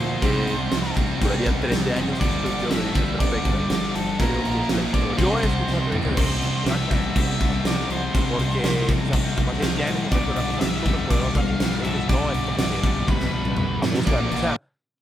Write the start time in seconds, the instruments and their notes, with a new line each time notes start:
Already playing: distorted electric guitar A#2 F3 A#3, lead electric guitar C5
0.00 picked electric bass D2
0.22 picked electric bass C2, distorted electric guitar C3 G3 C4, kick, crash
0.47 picked electric bass C2, crash
0.71 picked electric bass C2, snare, crash
0.95 picked electric bass C2, distorted electric guitar C3 G3 C4, kick, crash
1.21 picked electric bass C2, kick, crash
1.46 picked electric bass C2, distorted electric guitar G3 C4, kick, crash
1.50 distorted electric guitar C3
1.71 picked electric bass C2, distorted electric guitar C3 G3, snare, crash
1.75 distorted electric guitar C4
1.96 picked electric bass F#1, crash
2.13 lead electric guitar C5
2.20 picked electric bass G1, distorted electric guitar G2 D3, lead electric guitar D5, kick, crash
2.24 distorted electric guitar G3
2.45 picked electric bass G1, crash
2.58 snare
2.70 picked electric bass G1, lead electric guitar E5, snare, crash
2.93 picked electric bass D2, distorted electric guitar G2 D3 G3, kick, crash
3.20 picked electric bass G1, lead electric guitar D5, kick, crash
3.45 picked electric bass G1, distorted electric guitar G2 D3 G3, kick, crash
3.70 picked electric bass G1, distorted electric guitar G2 D3, snare, crash
3.74 distorted electric guitar G3
3.95 picked electric bass G1, lead electric guitar A4, crash
4.20 picked electric bass A#1, distorted electric guitar A#2 F3, lead electric guitar A#4, kick, crash
4.24 distorted electric guitar A#3
4.45 picked electric bass A#1, crash
4.69 picked electric bass A#1, snare, crash
4.93 picked electric bass A#1, distorted electric guitar A#2 F3 A#3, lead electric guitar D5, kick, crash
5.18 picked electric bass C2, distorted electric guitar C3 G3, lead electric guitar C5, kick, crash
5.23 distorted electric guitar C4
5.43 picked electric bass C2, kick, crash
5.68 picked electric bass C2, snare
5.91 picked electric bass A2, distorted electric guitar C3 G3 C4, mid tom
6.05 floor tom
6.17 picked electric bass C2, distorted electric guitar C3 G3 C4, lead electric guitar C5, kick, crash
6.42 picked electric bass C2, crash
6.66 picked electric bass C2, lead electric guitar E5, snare, crash
6.90 picked electric bass G2, distorted electric guitar C3 G3 C4, kick, crash
7.16 picked electric bass C2, lead electric guitar E5, kick, crash
7.41 picked electric bass C2, distorted electric guitar C3 G3 C4, kick, crash
7.65 picked electric bass C2, distorted electric guitar C3 G3 C4, lead electric guitar D5, snare, crash
7.89 picked electric bass C2, lead electric guitar C5, crash
8.13 picked electric bass C2, distorted electric guitar C3 G3, kick, crash
8.18 distorted electric guitar C4
8.38 picked electric bass C2, crash
8.63 picked electric bass C2, snare, crash
8.87 picked electric bass C2, distorted electric guitar C3 G3 C4, kick, crash
9.13 picked electric bass C2, kick, crash
9.37 picked electric bass C2, distorted electric guitar C3 G3 C4, kick, crash
9.62 picked electric bass C2, distorted electric guitar C3 G3 C4, snare, crash
9.87 picked electric bass A2, crash
10.11 picked electric bass B1, distorted electric guitar G2 D3 G3, lead electric guitar D5, kick, crash
10.36 picked electric bass B1, crash
10.49 snare
10.61 picked electric bass B1, lead electric guitar E5, snare, crash
10.84 picked electric bass F2, distorted electric guitar G2 D3 G3, kick, crash
11.10 picked electric bass B1, lead electric guitar D5, kick, crash
11.35 picked electric bass B1, distorted electric guitar G2 D3 G3, lead electric guitar F5, kick, crash
11.60 picked electric bass B1, distorted electric guitar G2 D3, snare, crash
11.64 distorted electric guitar G3
11.83 picked electric bass B1, lead electric guitar E5, crash
12.09 picked electric bass B1, distorted electric guitar G2 D3 G3, lead electric guitar D5, kick, crash
12.34 picked electric bass B1, crash
12.58 picked electric bass B1, lead electric guitar D5, snare, crash
12.83 picked electric bass B1, distorted electric guitar G2 D3 G3, kick, crash
13.08 picked electric bass B1, lead electric guitar B4, kick, high tom
13.20 snare
13.32 picked electric bass B1, distorted electric guitar G2 D3 G3
13.45 mid tom
13.57 picked electric bass B1, distorted electric guitar G2 D3, mid tom
13.61 distorted electric guitar G3
13.83 picked electric bass A2, snare
13.94 snare
14.07 picked electric bass A#1, distorted electric guitar A#2 F3 A#3, lead electric guitar D5, kick, crash
14.31 picked electric bass A#1, crash